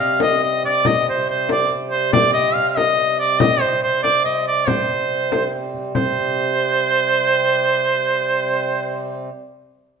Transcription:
0.00 0.83 C3 medium
0.00 0.82 G3 medium
0.00 0.19 F5 medium
0.20 0.41 D#5 medium
0.20 frame drum medium
0.44 0.63 D#5 medium
0.63 0.88 D5 medium
0.63 frame drum soft
0.84 5.93 C3 medium
0.84 5.93 G3 medium
0.84 1.07 D#5 loud
0.84 frame drum medium
1.09 1.27 C5 medium
1.28 1.48 C5 medium
1.28 frame drum soft
1.49 1.70 D5 medium
1.49 frame drum medium
1.71 frame drum soft
1.91 2.10 C5 medium
2.13 2.32 D5 loud
2.13 frame drum medium
2.33 2.56 D#5 medium
2.54 2.69 F5 loud
2.54 frame drum soft
2.69 2.78 F5 medium
2.76 3.19 D#5 loud
2.76 frame drum medium
2.98 frame drum soft
3.19 3.42 D5 medium
3.40 3.62 D#5 loud
3.40 frame drum medium
3.61 3.82 C5 medium
3.83 4.02 C5 medium
3.83 frame drum soft
4.03 4.23 D5 loud
4.03 frame drum medium
4.25 4.45 D#5 medium
4.25 frame drum soft
4.47 4.69 D5 medium
4.67 5.53 C5 medium
4.67 frame drum medium
4.89 frame drum soft
5.32 frame drum medium
5.74 frame drum soft
5.94 9.30 C3 medium
5.94 9.30 G3 medium
5.94 9.26 C5 loud
5.94 frame drum medium

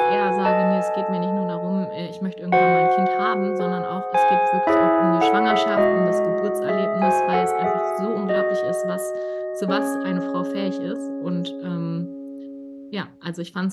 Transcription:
0.00 0.41 F#4 medium
0.00 0.41 B4 medium
0.00 0.42 G#5 medium
0.45 2.48 A4 medium
0.45 1.96 D#5 medium
0.45 1.96 A5 medium
2.52 3.56 F#4 medium
2.52 3.58 C5 medium
2.52 4.09 F#5 loud
3.60 4.65 G#4 soft
3.60 4.13 C5 medium
4.14 4.65 C5 medium
4.14 4.66 G#5 medium
4.67 5.78 E4 medium
4.67 5.21 G#4 medium
4.67 5.77 C#5 medium
4.67 5.21 E5 loud
5.21 5.49 A4 medium
5.21 5.51 F#5 medium
5.50 5.79 G#4 medium
5.50 5.80 E5 medium
5.76 6.96 G#3 medium
5.76 6.66 F#4 medium
5.76 6.65 D#5 medium
6.69 6.99 G#4 medium
6.69 7.01 E5 medium
7.02 8.29 F#4 soft
7.02 7.31 C5 medium
7.02 7.33 G#5 medium
7.33 7.63 A4 medium
7.33 7.65 F#5 medium
7.64 8.26 G#4 medium
7.64 8.27 E5 medium
8.29 9.66 F#4 soft
8.29 9.65 D#5 medium
9.68 12.84 C#4 medium
9.68 12.85 G#4 soft
9.68 12.85 C#5 medium

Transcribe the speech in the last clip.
eher sage, nee, es geht mir nicht nur darum, äh, ich möchte irgendwann mal ein Kind haben, sondern auch, es geht wirklich auch um die Schwangerschaft, um das Geburtserlebnis, weil es einfach so unglaublich ist, was, zu was eine Frau fähig ist. Und ähm, ja, also ich fand